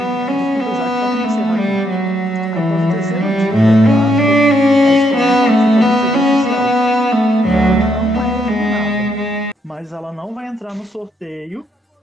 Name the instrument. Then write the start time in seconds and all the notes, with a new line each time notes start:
cello
Already playing: B3
0.28 C#4
0.60 B3
1.24 A3
1.58 G3
1.90 F#3
2.56 E3
2.90 F#3
3.21 G3
3.53 A2 A3
3.86 C#4
4.18 D4
4.51 C#4
5.16 B3
5.49 A3
5.81 B3
6.14 C#4
6.47 B3
7.12 A3
7.46 D2 F#3
7.81 A3
8.14 B3
8.48 G#3
9.16 G#3